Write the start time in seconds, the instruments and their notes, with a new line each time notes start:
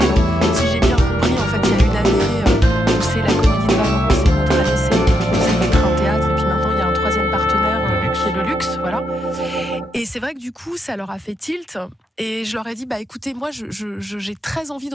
Already playing: fingered electric bass C#2, tonewheel organ C#3 E3 G3 A3 G4, saxophone section E4 G4 C#5
0.00 grand piano A3 C#4 E4 G4, snare, closed hi-hat, tambourine
0.07 grand piano G3 A3 C#4 E4 A4
0.16 fingered electric bass E2, grand piano A2, saxophone section G4 C#5 E5, kick, closed hi-hat, tambourine
0.40 grand piano G3 A3 C#4 E4 A4, snare, closed hi-hat, tambourine
0.48 grand piano G3 A3 C#4 E4 G4
0.57 fingered electric bass E1, saxophone section C#5, clap, closed hi-hat, tambourine
0.81 fingered electric bass D#1, grand piano G3 A3 C#4 E4 G4, saxophone section A4, kick, snare, closed hi-hat, tambourine
0.97 fingered electric bass E1, grand piano E3, tonewheel organ E3 G3 A#3 D4 G4, saxophone section D4 G4 A#4, kick, closed hi-hat, tambourine
1.23 grand piano G3 A#3 D4 E4 A#4, snare, closed hi-hat, tambourine
1.38 fingered electric bass G1, saxophone section D4 G4 A#4, clap, closed hi-hat, tambourine
1.63 fingered electric bass A1, grand piano G3 A#3 D4 E4 A#4, snare, closed hi-hat, tambourine
1.71 grand piano G3 A#3 D4 E4 C5
1.78 fingered electric bass A#1, saxophone section D4 A4, kick, closed hi-hat, tambourine
2.04 grand piano G3 A#3 D4 E4 G4, snare, closed hi-hat, tambourine
2.12 grand piano G3 A#3 D4 E4 G4
2.20 fingered electric bass G1, clap, closed hi-hat, tambourine
2.45 fingered electric bass G#1, grand piano G3 A#3 D4 E4 A#4, kick, snare, closed hi-hat, tambourine
2.62 fingered electric bass A1, grand piano A2, tonewheel organ A3 D4 F4, saxophone section F4 A4 C5, kick, closed hi-hat, tambourine
2.86 grand piano D4 F4 A4, snare, closed hi-hat, tambourine
3.01 fingered electric bass F1, saxophone section C5, clap, closed hi-hat, tambourine
3.27 fingered electric bass G1, grand piano D4 F4 A4, saxophone section C#5, snare, closed hi-hat, tambourine
3.35 grand piano D4 F4 A4
3.43 fingered electric bass A1, grand piano A2, tonewheel organ G3 A3 C#4 E4 G4, saxophone section G4 D5, kick, closed hi-hat, tambourine
3.49 tonewheel organ A4
3.68 grand piano A3 C#4 E4 G4 C#5, saxophone section G4 C#5 E5, snare, closed hi-hat, tambourine
3.76 grand piano A3 C#4 E4 G4 C#5
3.84 fingered electric bass C2, clap, closed hi-hat, tambourine
4.09 fingered electric bass C#2, grand piano A3 C#4 E4 G4 C#5, saxophone section D5, kick, snare, closed hi-hat, tambourine
4.25 fingered electric bass D2, grand piano D3, tonewheel organ F3 A3 C4 D4 A4, saxophone section F4 A4 C5, kick, closed hi-hat, tambourine
4.50 grand piano A3 C4 D4 F4 C5, snare, closed hi-hat, tambourine
4.65 fingered electric bass C2, clap, closed hi-hat, tambourine
4.90 fingered electric bass A#1, grand piano A3 C4 D4 F4 A4, saxophone section F4 A4 D5, snare, closed hi-hat, tambourine
4.98 grand piano A3 C4 D4 F4 A4
5.07 fingered electric bass A1, kick, snare, tambourine
5.20 snare
5.31 grand piano A3 C4 D4 F4 C5, snare, tambourine
5.40 grand piano A3 C4 D4 F4 D5, snare
5.47 fingered electric bass A#1, snare, clap, tambourine
5.61 snare
5.69 grand piano D2 A3 D4, tonewheel organ C4, saxophone section A4, clap
5.73 fingered electric bass D2, tonewheel organ F3 D4 A4, grand piano F4 C5, kick, crash